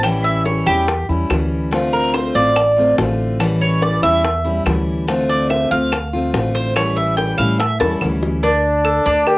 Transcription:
0.00 0.61 A1 medium
0.00 0.66 E3 medium
0.00 0.24 G5 medium
0.00 high bongo medium
0.04 0.66 G3 medium
0.04 0.67 C#4 medium
0.04 0.66 E4 medium
0.04 claves medium
0.24 0.45 E5 medium
0.24 high bongo soft
0.45 0.66 C#5 medium
0.45 high bongo medium
0.66 1.06 E2 medium
0.66 0.87 G3 medium
0.66 0.88 C#4 medium
0.66 0.87 E4 medium
0.66 1.06 G4 medium
0.66 high bongo soft
0.66 claves medium
0.88 muted steel-string acoustic guitar stroke medium
0.88 high bongo medium
1.09 1.29 E2 medium
1.09 1.30 G3 medium
1.09 1.30 C#4 medium
1.09 1.29 E4 medium
1.09 high bongo soft
1.30 2.29 D2 medium
1.30 1.71 E3 soft
1.30 1.72 G3 soft
1.30 1.72 C#4 medium
1.30 1.73 E4 medium
1.30 high bongo medium
1.30 low bongo medium
1.30 claves medium
1.71 2.34 D3 medium
1.71 2.37 A3 medium
1.71 2.35 C4 medium
1.71 2.34 F4 medium
1.71 high bongo medium
1.93 2.14 A#4 medium
2.14 2.35 C5 medium
2.14 high bongo medium
2.14 claves medium
2.35 2.94 A1 medium
2.35 2.55 A3 medium
2.35 2.55 C4 medium
2.35 2.55 F4 medium
2.35 2.94 D5 loud
2.56 muted steel-string acoustic guitar stroke medium
2.56 high bongo medium
2.56 claves medium
2.76 2.98 A3 soft
2.76 2.98 C4 medium
2.76 2.97 F4 medium
2.98 3.97 A1 medium
2.98 3.39 D3 medium
2.98 3.40 A3 medium
2.98 3.40 C4 medium
2.98 3.40 F4 medium
2.98 high bongo medium
2.98 low bongo medium
3.40 4.02 E3 medium
3.40 4.03 G3 medium
3.40 4.03 C#4 medium
3.40 4.01 E4 medium
3.40 high bongo medium
3.40 claves medium
3.61 3.82 C#5 medium
3.61 high bongo soft
3.82 4.03 D5 medium
3.82 high bongo medium
4.02 4.62 E2 medium
4.02 4.23 G3 medium
4.02 4.24 C#4 medium
4.02 4.23 E4 medium
4.02 4.62 E5 loud
4.02 high bongo soft
4.02 claves medium
4.24 muted steel-string acoustic guitar stroke medium
4.24 high bongo medium
4.45 4.65 G3 medium
4.45 4.66 C#4 medium
4.45 4.65 E4 medium
4.45 high bongo soft
4.66 5.65 D2 medium
4.66 5.07 E3 medium
4.66 5.07 G3 medium
4.66 5.08 C#4 medium
4.66 5.08 E4 medium
4.66 high bongo medium
4.66 low bongo medium
4.66 claves medium
5.07 5.70 D3 medium
5.07 5.73 A3 medium
5.07 5.71 C4 medium
5.07 5.70 F4 medium
5.07 high bongo medium
5.29 5.49 D5 medium
5.50 5.70 E5 medium
5.50 high bongo medium
5.50 claves medium
5.71 6.30 D2 medium
5.71 5.92 A3 medium
5.71 5.92 C4 medium
5.71 5.91 F4 medium
5.71 6.30 F5 loud
5.92 muted steel-string acoustic guitar stroke medium
5.92 high bongo medium
5.92 claves medium
6.13 6.34 A3 medium
6.13 6.34 C4 medium
6.13 6.33 F4 medium
6.34 7.32 A1 medium
6.34 6.75 D3 soft
6.34 6.75 A3 medium
6.34 6.76 C4 medium
6.34 6.76 F4 medium
6.34 high bongo medium
6.34 low bongo medium
6.55 6.75 C5 medium
6.76 7.38 E3 medium
6.76 7.38 G3 medium
6.76 7.38 C#4 medium
6.76 7.37 E4 medium
6.76 6.96 C#5 medium
6.76 high bongo medium
6.76 claves medium
6.97 7.17 E5 medium
6.97 high bongo soft
7.17 7.37 G5 medium
7.17 high bongo medium
7.38 7.78 A2 medium
7.38 7.59 G3 medium
7.38 7.59 C#4 medium
7.38 7.59 E4 medium
7.38 7.59 F5 loud
7.38 high bongo soft
7.38 claves medium
7.60 7.80 E5 medium
7.60 muted steel-string acoustic guitar stroke medium
7.60 high bongo medium
7.80 8.00 E2 medium
7.80 8.01 G3 medium
7.80 8.01 C#4 medium
7.80 8.00 E4 medium
7.80 7.93 A5 loud
7.80 high bongo loud
8.01 9.00 D2 medium
8.01 8.43 E3 soft
8.01 8.43 G3 medium
8.01 8.43 C#4 medium
8.01 8.44 E4 medium
8.01 high bongo medium
8.01 claves medium
8.23 low bongo medium
8.43 8.84 D4 medium
8.43 9.29 D4 loud
8.43 cowbell loud
8.84 9.05 A4 medium
8.84 cowbell medium
8.84 claves medium
9.06 9.37 D2 medium
9.06 9.37 D4 medium
9.06 cowbell medium
9.27 9.37 G4 loud
9.27 cowbell loud
9.27 claves medium

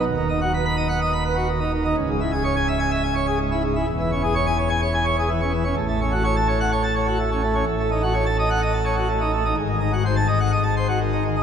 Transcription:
0.05 1.93 D#1 medium
0.05 1.93 D#2 medium
0.17 0.27 D#3 medium
0.29 0.40 D#4 medium
0.41 0.52 F#4 medium
0.54 0.64 B4 medium
0.65 0.76 B5 medium
0.77 0.88 D#5 medium
0.89 0.99 F#5 medium
1.01 1.12 D#5 medium
1.13 1.23 B5 medium
1.25 1.35 B4 medium
1.36 1.47 F#4 medium
1.49 1.59 D#3 medium
1.61 1.72 D#4 medium
1.73 1.83 D#3 medium
1.85 1.95 D#4 medium
1.96 3.84 C#1 medium
1.96 3.84 C#2 medium
2.09 2.20 G#2 medium
2.21 2.31 E4 medium
2.32 2.43 G#4 medium
2.44 2.55 C#5 medium
2.56 2.67 G#5 loud
2.68 2.79 E5 medium
2.79 2.90 G#5 medium
2.91 3.02 E5 medium
3.03 3.14 G#5 medium
3.15 3.26 C#5 medium
3.27 3.38 G#4 medium
3.40 3.51 G#2 medium
3.52 3.62 E4 medium
3.64 3.75 G#2 medium
3.76 3.86 E4 medium
3.88 5.74 E1 medium
3.88 5.74 E2 medium
4.00 4.11 E3 medium
4.12 4.22 C#4 medium
4.23 4.34 G#4 medium
4.35 4.46 C#5 medium
4.47 4.57 G#5 loud
4.59 4.69 C#5 medium
4.69 4.81 G#5 medium
4.82 4.93 C#5 medium
4.94 5.05 G#5 medium
5.05 5.16 C#5 medium
5.19 5.29 G#4 medium
5.30 5.40 E3 medium
5.41 5.52 C#4 medium
5.53 5.64 E3 medium
5.64 5.75 C#4 medium
5.76 7.62 A1 loud
5.76 7.62 A2 medium
5.89 5.99 A3 medium
6.01 6.12 C#4 medium
6.12 6.23 F#4 medium
6.24 6.35 C#5 medium
6.37 6.47 A5 loud
6.48 6.59 C#5 medium
6.60 6.71 F#5 medium
6.72 6.82 C#5 medium
6.84 6.94 A5 medium
6.96 7.06 C#5 medium
7.08 7.18 F#4 medium
7.19 7.30 A3 medium
7.32 7.42 C#4 medium
7.43 7.54 A3 medium
7.55 7.65 C#4 medium
7.67 9.53 A1 medium
7.67 9.53 A2 medium
7.80 7.90 A3 medium
7.91 8.01 D#4 medium
8.03 8.13 F#4 medium
8.14 8.24 C#5 medium
8.26 8.37 A5 loud
8.39 8.49 D#5 medium
8.50 8.61 F#5 medium
8.62 8.72 D#5 medium
8.74 8.84 A5 medium
8.85 8.96 C#5 medium
8.97 9.08 F#4 medium
9.09 9.19 A3 medium
9.21 9.31 D#4 medium
9.33 9.43 A3 medium
9.45 9.55 D#4 medium
9.57 11.42 G#1 medium
9.57 11.42 G#2 medium
9.69 9.79 D#3 medium
9.80 9.91 D#4 medium
9.93 10.03 F#4 medium
10.05 10.15 C5 medium
10.17 10.27 A5 loud
10.28 10.39 D#5 medium
10.40 10.51 F#5 medium
10.52 10.63 D#5 medium
10.64 10.75 A5 medium
10.77 10.87 C5 medium
10.89 10.99 F#4 medium
11.01 11.11 D#3 medium
11.13 11.23 D#4 medium
11.25 11.35 D#3 medium
11.36 11.42 D#4 medium

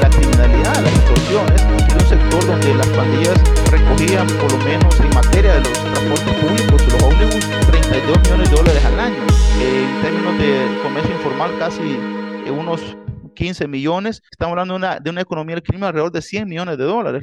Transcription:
0.00 8.62 G#2 medium
0.00 8.62 G#3 medium
0.00 0.11 D#4 medium
0.00 8.62 A#4 medium
0.00 1.98 C#5 medium
0.00 kick loud
0.12 0.22 A#4 medium
0.12 closed hi-hat medium
0.23 0.32 D#4 medium
0.23 closed hi-hat soft
0.33 0.42 D#4 medium
0.33 kick loud
0.33 closed hi-hat medium
0.44 0.52 A#4 medium
0.54 0.63 D#4 medium
0.65 closed hi-hat soft
0.74 0.84 D#4 medium
0.74 closed hi-hat medium
0.85 0.94 B4 medium
0.85 snare soft
0.95 1.05 D#4 medium
0.95 kick medium
0.95 closed hi-hat soft
1.06 1.15 C#5 medium
1.16 1.26 D#4 medium
1.16 snare loud
1.16 closed hi-hat medium
1.27 1.36 D#5 medium
1.37 1.47 D#4 medium
1.48 1.57 D#4 medium
1.48 kick loud
1.58 1.67 F#5 medium
1.58 closed hi-hat medium
1.69 1.77 D#4 medium
1.79 1.88 F#5 medium
1.79 kick medium
1.79 closed hi-hat soft
1.90 1.98 D#4 medium
1.90 closed hi-hat soft
1.99 2.09 A#4 medium
1.99 5.32 B4 medium
1.99 kick loud
1.99 closed hi-hat medium
2.10 2.19 D#4 medium
2.20 2.30 D#4 medium
2.31 2.40 A#4 medium
2.31 closed hi-hat soft
2.41 2.51 D#4 medium
2.41 closed hi-hat medium
2.52 2.61 D#4 medium
2.62 2.72 A#4 medium
2.62 closed hi-hat soft
2.73 2.82 D#4 medium
2.83 2.92 D#4 medium
2.83 closed hi-hat medium
2.94 3.02 A#4 medium
3.04 3.13 D#4 medium
3.15 3.23 D#4 medium
3.25 3.34 A#4 medium
3.25 closed hi-hat medium
3.35 3.44 D#4 medium
3.35 kick medium
3.45 3.55 G#4 medium
3.45 closed hi-hat soft
3.56 3.65 D#4 medium
3.56 closed hi-hat soft
3.66 3.76 D#4 medium
3.66 kick loud
3.66 closed hi-hat medium
3.77 3.86 G#4 medium
3.87 3.97 D#4 medium
3.98 closed hi-hat soft
4.08 4.17 D#4 medium
4.08 closed hi-hat medium
4.19 4.27 A#4 medium
4.29 4.38 D#4 medium
4.29 closed hi-hat soft
4.40 4.48 B4 medium
4.49 4.59 D#4 medium
4.49 closed hi-hat medium
4.60 4.69 B4 medium
4.70 4.80 D#4 medium
4.81 4.90 D#4 medium
4.81 kick medium
4.91 5.01 A#4 medium
4.91 closed hi-hat medium
5.02 5.11 D#4 medium
5.12 5.21 A#4 medium
5.12 kick medium
5.12 closed hi-hat soft
5.23 5.31 D#4 medium
5.23 closed hi-hat soft
5.33 5.42 B4 medium
5.33 8.65 D#5 medium
5.33 kick medium
5.33 closed hi-hat medium
5.44 5.52 D#4 medium
5.54 5.63 D#4 medium
5.64 5.73 B4 medium
5.64 closed hi-hat soft
5.74 5.84 D#4 medium
5.74 closed hi-hat medium
5.85 5.94 D#4 medium
5.95 6.05 B4 medium
5.95 closed hi-hat soft
6.06 6.15 D#4 medium
6.16 6.26 D#4 medium
6.16 closed hi-hat medium
6.27 6.36 B4 medium
6.37 6.47 D#4 medium
6.48 6.57 D#4 medium
6.58 6.67 B4 medium
6.58 closed hi-hat medium
6.69 6.77 D#4 medium
6.69 kick medium
6.79 6.88 A#4 medium
6.79 closed hi-hat soft
6.90 6.98 D#4 medium
6.90 closed hi-hat soft
6.99 7.09 D#4 medium
6.99 kick loud
6.99 closed hi-hat medium
7.10 7.19 A#4 medium
7.20 7.30 D#4 medium
7.31 closed hi-hat soft
7.41 7.51 D#4 medium
7.41 closed hi-hat medium
7.52 7.61 B4 medium
7.62 7.72 D#4 medium
7.62 kick medium
7.62 closed hi-hat soft
7.73 7.82 C#5 medium
7.83 7.92 D#4 medium
7.83 closed hi-hat medium
7.94 8.02 B4 medium
8.04 8.13 D#4 medium
8.15 8.23 D#4 medium
8.15 kick medium
8.24 8.34 A#4 medium
8.24 closed hi-hat medium
8.35 8.44 D#4 medium
8.45 8.55 F#4 medium
8.45 kick medium
8.45 closed hi-hat soft
8.56 8.65 D#4 medium
8.56 closed hi-hat soft
8.66 12.76 G#3 medium
8.66 12.76 D#4 medium
8.66 8.78 G#4 medium
8.66 12.76 A#4 medium
8.66 12.75 B4 medium
8.66 kick loud
8.66 snare medium
9.29 13.46 G#4 medium
9.29 kick loud
9.29 crash medium

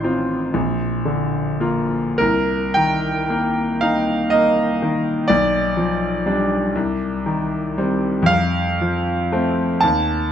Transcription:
0.00 0.51 A1 soft
0.00 0.35 D#3 soft
0.00 0.51 C4 soft
0.00 2.18 C5 medium
0.04 0.51 F4 soft
0.54 2.15 A#1 soft
1.05 1.95 D3 soft
1.60 2.15 A#3 soft
1.60 2.15 F4 soft
2.18 5.25 C2 soft
2.18 2.76 A#4 medium
2.74 3.61 D#3 soft
2.74 3.81 G5 medium
3.30 4.12 A#3 soft
3.81 4.62 D#4 soft
3.81 4.32 F5 medium
4.30 5.10 A#3 soft
4.30 5.28 D#5 medium
4.82 5.30 D#3 soft
5.28 6.72 B1 medium
5.28 8.29 D5 medium
5.77 6.55 F3 soft
6.26 6.71 G3 soft
6.26 6.72 D4 soft
6.75 8.26 C2 medium
7.26 8.09 D#3 soft
7.78 8.26 G3 soft
7.78 8.26 C4 soft
8.22 9.75 F2 medium
8.22 9.81 F5 medium
8.81 9.63 F3 soft
9.32 9.79 A3 soft
9.32 9.79 C4 soft
9.81 10.32 D#2 medium
9.81 10.32 A5 medium

